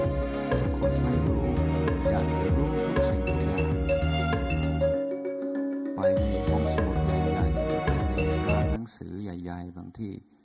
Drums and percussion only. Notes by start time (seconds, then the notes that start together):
0.04 kick, shaker
0.34 open hi-hat, shaker
0.52 cross-stick, shaker
0.65 kick, shaker
0.95 open hi-hat, shaker
1.13 shaker
1.26 kick, shaker
1.57 open hi-hat, shaker
1.74 shaker
1.87 kick, cross-stick, shaker
2.18 open hi-hat, shaker
2.35 shaker
2.48 kick, shaker
2.79 open hi-hat, shaker
2.96 cross-stick, shaker
3.10 kick, shaker
3.27 claves
3.40 open hi-hat, shaker
3.58 claves, shaker
3.71 kick, shaker
3.89 claves
4.02 open hi-hat, shaker
4.20 shaker
4.33 kick, cross-stick, shaker
4.50 claves
4.63 open hi-hat, shaker
4.81 shaker
6.17 kick, crash, shaker
6.47 open hi-hat, shaker
6.65 shaker
6.78 kick, cross-stick, shaker
7.09 open hi-hat, shaker
7.26 shaker
7.39 kick, shaker
7.70 open hi-hat, shaker
7.87 cross-stick, shaker
8.01 kick, shaker
8.18 claves
8.31 open hi-hat, shaker
8.49 claves, shaker
8.62 kick, shaker